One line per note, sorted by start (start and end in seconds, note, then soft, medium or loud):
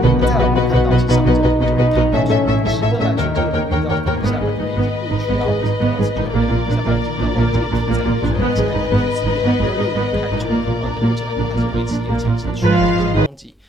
0.02 0.10 B1 medium
0.02 0.11 B2 medium
0.02 2.14 B2 medium
0.02 0.53 B2 medium
0.02 0.55 B3 medium
0.02 0.11 F#4 medium
0.02 0.10 B4 medium
0.02 0.12 D#5 medium
0.21 0.29 B1 medium
0.21 0.28 B2 medium
0.21 0.89 F#3 soft
0.21 0.29 F#4 medium
0.21 0.28 B4 medium
0.21 0.29 D#5 medium
0.38 0.46 B1 medium
0.38 0.46 B2 medium
0.38 0.72 D#4 medium
0.38 0.46 F#4 medium
0.38 0.45 B4 medium
0.38 0.47 D#5 medium
0.55 0.63 B1 medium
0.55 0.63 B2 medium
0.55 1.08 F#4 loud
0.55 0.63 F#4 medium
0.55 0.62 B4 medium
0.55 1.59 B4 medium
0.55 0.64 D#5 medium
0.72 0.81 B1 medium
0.72 0.79 B2 medium
0.72 1.41 D#4 medium
0.72 0.80 F#4 medium
0.72 0.80 B4 medium
0.72 0.82 D#5 medium
0.90 0.97 B1 medium
0.90 0.98 B2 medium
0.90 1.24 F#3 soft
0.90 0.99 F#4 medium
0.90 0.98 B4 medium
0.90 0.98 D#5 medium
1.08 1.16 B1 medium
1.08 1.16 B2 medium
1.08 2.14 B3 soft
1.08 1.59 D#4 medium
1.08 1.16 F#4 medium
1.08 1.15 B4 medium
1.08 1.16 D#5 medium
1.25 1.33 B1 medium
1.25 1.33 B2 medium
1.25 1.94 F#3 soft
1.25 1.33 F#4 medium
1.25 1.34 B4 medium
1.25 1.34 D#5 medium
1.43 1.51 B1 medium
1.43 1.50 B2 medium
1.43 1.77 D#4 soft
1.43 1.51 F#4 soft
1.43 1.50 B4 soft
1.43 1.51 D#5 medium
1.60 1.68 B1 medium
1.60 1.68 B2 medium
1.60 2.12 D#4 medium
1.60 1.68 F#4 medium
1.60 2.14 B4 medium
1.60 1.68 B4 soft
1.60 1.68 D#5 medium
1.78 1.85 B1 medium
1.78 1.85 B2 medium
1.78 2.14 D#4 soft
1.78 1.85 F#4 medium
1.78 1.86 B4 medium
1.78 1.86 D#5 soft
1.95 2.02 B1 medium
1.95 2.03 B2 medium
1.95 2.14 F#3 soft
1.95 2.02 F#4 soft
1.95 2.03 B4 soft
1.95 2.02 D#5 soft
2.12 2.19 A1 medium
2.12 3.20 A2 medium
2.12 2.20 A2 medium
2.12 2.66 C#4 medium
2.12 2.19 A4 medium
2.12 2.20 E5 medium
2.12 2.21 E5 medium
2.29 2.36 A1 medium
2.29 2.38 A2 medium
2.29 2.99 A3 soft
2.29 2.36 A4 soft
2.29 2.37 E5 soft
2.29 2.38 E5 medium
2.45 2.53 A1 medium
2.45 2.54 A2 medium
2.45 2.81 E4 soft
2.45 2.54 A4 soft
2.45 2.55 E5 soft
2.45 2.56 E5 soft
2.63 2.71 A1 medium
2.63 2.72 A2 medium
2.63 2.90 A3 medium
2.63 2.72 A4 soft
2.63 2.72 E5 soft
2.63 3.20 E5 soft
2.63 2.73 E5 medium
2.80 2.90 A1 medium
2.80 2.90 A2 soft
2.80 3.20 E4 soft
2.80 2.88 A4 soft
2.80 2.90 E5 soft
2.80 2.91 E5 soft
2.90 3.00 B3 medium
2.98 3.07 A1 soft
2.98 3.07 A2 medium
2.98 3.20 A3 soft
2.98 3.17 C#4 medium
2.98 3.07 A4 soft
2.98 3.07 E5 soft
2.98 3.08 E5 soft
3.17 3.25 D#2 medium
3.17 4.26 D#3 medium
3.17 3.71 D#4 medium
3.17 3.25 A#4 soft
3.17 3.25 C#5 soft
3.17 3.25 G5 soft
3.35 3.43 D#2 medium
3.35 3.43 D#2 soft
3.35 4.05 A#3 soft
3.35 3.43 A#4 soft
3.35 3.42 C#5 soft
3.35 3.44 G5 soft
3.53 3.60 D#2 soft
3.53 3.61 D#2 medium
3.53 3.87 G4 soft
3.53 3.60 A#4 soft
3.53 3.60 C#5 soft
3.53 3.61 G5 soft
3.71 3.78 D#2 soft
3.71 3.78 D#2 medium
3.71 3.79 A#4 soft
3.71 3.78 C#5 soft
3.71 4.26 C#5 soft
3.71 3.79 G5 soft
3.88 3.96 D#2 soft
3.88 4.26 G4 soft
3.88 3.97 A#4 soft
3.88 3.97 C#5 soft
3.88 3.97 G5 soft
4.05 4.13 D#2 soft
4.05 4.13 D#2 medium
4.05 6.26 G#2 soft
4.05 4.26 A#3 soft
4.05 4.14 A#4 soft
4.05 4.13 C#5 soft
4.05 4.13 G5 soft
4.11 6.28 B3 soft
4.15 6.30 G#4 soft
4.20 4.30 G#1 soft
4.20 4.30 G#2 soft
4.20 6.28 B4 soft
4.20 6.32 D#5 soft
4.20 6.29 D#5 soft
4.25 4.41 B3 medium
4.40 4.48 G#1 soft
4.40 4.49 G#2 soft
4.40 4.48 G#4 soft
4.59 4.66 G#1 soft
4.59 4.66 G#2 soft
4.59 4.66 D#4 soft
4.76 4.83 G#1 soft
4.76 4.84 G#2 soft
4.76 4.93 B3 soft
5.11 5.19 G#1 soft
5.11 5.19 G#2 soft
5.11 5.18 D#4 soft
5.29 5.36 G#1 soft
5.29 5.36 G#2 soft
5.29 5.45 B3 soft
5.45 5.54 G#1 soft
5.45 5.54 G#2 soft
5.45 5.52 G#4 soft
5.62 5.71 G#1 soft
5.62 5.72 G#2 soft
5.62 5.69 D#4 soft
5.80 5.88 G#1 medium
5.80 5.88 G#2 medium
5.80 5.97 B3 medium
5.99 6.06 G#1 soft
5.99 6.06 G#2 soft
5.99 6.06 G#4 soft
6.16 6.23 G#1 soft
6.16 6.23 G#2 soft
6.16 8.32 A#2 soft
6.16 6.24 D#4 soft
6.20 8.35 A#3 soft
6.25 8.37 F4 soft
6.29 6.50 A#3 medium
6.29 8.36 A#4 soft
6.29 8.39 D5 soft
6.33 6.41 A#1 medium
6.33 6.40 A#2 medium
6.33 8.36 D5 medium
6.50 6.58 A#1 soft
6.50 6.57 A#2 soft
6.50 6.58 F4 soft
6.68 6.76 A#1 soft
6.68 6.75 A#2 soft
6.68 6.76 D4 soft
6.86 6.93 A#1 medium
6.86 6.93 A#2 medium
6.86 7.02 A#3 medium
7.21 7.28 A#1 soft
7.21 7.27 A#2 soft
7.21 7.28 D4 soft
7.36 7.44 A#1 medium
7.36 7.43 A#2 medium
7.36 7.53 A#3 medium
7.54 7.61 A#1 soft
7.54 7.61 A#2 soft
7.54 7.62 F4 medium
7.72 7.78 A#1 soft
7.72 7.78 A#2 soft
7.72 7.79 D4 soft
7.88 7.95 A#1 medium
7.88 7.96 A#2 medium
7.88 8.05 A#3 medium
8.05 8.12 A#1 soft
8.05 8.13 A#2 soft
8.05 8.12 F4 medium
8.22 8.30 A#1 soft
8.22 10.41 G#2 medium
8.22 8.30 A#2 soft
8.22 8.30 D4 soft
8.26 10.43 B3 soft
8.31 10.45 G#4 soft
8.35 10.47 D#5 soft
8.39 8.47 G#1 medium
8.39 8.46 G#2 medium
8.39 8.56 B3 medium
8.39 10.44 B4 medium
8.39 10.44 D#5 medium
8.57 8.64 G#1 soft
8.57 8.64 G#2 soft
8.57 8.65 G#4 soft
8.74 8.81 G#1 soft
8.74 8.81 G#2 soft
8.74 8.81 D#4 soft
8.91 8.98 G#1 medium
8.91 8.98 G#2 medium
8.91 9.07 B3 medium
9.25 9.32 G#1 soft
9.25 9.33 G#2 soft
9.25 9.33 D#4 soft
9.43 9.50 G#1 medium
9.43 9.50 G#2 medium
9.43 9.60 B3 medium
9.60 9.67 G#1 soft
9.60 9.67 G#2 soft
9.60 9.67 G#4 soft
9.77 9.85 G#1 soft
9.77 9.84 G#2 soft
9.77 9.85 D#4 soft
9.95 10.03 G#1 medium
9.95 10.02 G#2 medium
9.95 10.12 B3 medium
10.13 10.20 G#1 soft
10.13 10.21 G#2 soft
10.13 10.20 G#4 soft
10.31 10.38 G#1 soft
10.31 10.39 G#2 soft
10.31 12.54 A#2 soft
10.31 10.39 D#4 soft
10.36 12.56 A#3 soft
10.40 12.59 F4 soft
10.45 12.61 D5 soft
10.49 10.56 A#1 soft
10.49 10.56 A#2 soft
10.49 10.66 A#3 soft
10.49 12.41 A#4 soft
10.49 12.44 D5 soft
10.66 10.73 A#1 soft
10.66 10.74 A#2 soft
10.66 10.74 F4 soft
10.84 10.91 A#1 soft
10.84 10.91 A#2 soft
10.84 10.91 D4 soft
11.01 11.09 A#1 soft
11.01 11.10 A#2 soft
11.01 11.18 A#3 soft
11.37 11.45 A#1 soft
11.37 11.45 A#2 soft
11.37 11.45 D4 soft
11.54 11.62 A#1 soft
11.54 11.61 A#2 soft
11.54 11.72 A#3 soft
11.73 11.80 A#1 soft
11.73 11.80 A#2 soft
11.73 11.80 F4 soft
11.89 11.97 A#1 soft
11.89 11.97 A#2 soft
11.89 11.98 D4 soft
12.07 12.15 A#1 soft
12.07 12.15 A#2 soft
12.07 12.25 A#3 soft
12.25 12.32 A#1 soft
12.25 12.33 A#2 soft
12.25 12.34 F4 soft
12.44 12.51 A#1 soft
12.44 12.51 A#2 soft
12.44 12.52 D4 soft
12.61 12.69 G#1 medium
12.61 13.26 G#2 medium
12.61 13.10 F3 medium
12.61 12.79 G#3 medium
12.61 13.16 F4 medium
12.61 12.79 B4 medium
12.61 13.26 D#5 medium
12.61 13.11 F5 medium
12.79 12.87 G#1 soft
12.79 12.87 G#3 soft
12.79 13.26 B3 soft
12.79 12.88 B4 soft
12.97 13.04 G#1 soft
12.97 13.05 G#3 soft
12.97 13.05 G#4 soft
12.97 13.26 D#5 soft
13.14 13.21 G#1 medium
13.14 13.26 D#3 medium
13.14 13.26 G#3 medium
13.14 13.26 D#4 medium
13.14 13.26 B4 soft
13.14 13.26 B4 medium
13.14 13.26 D#5 medium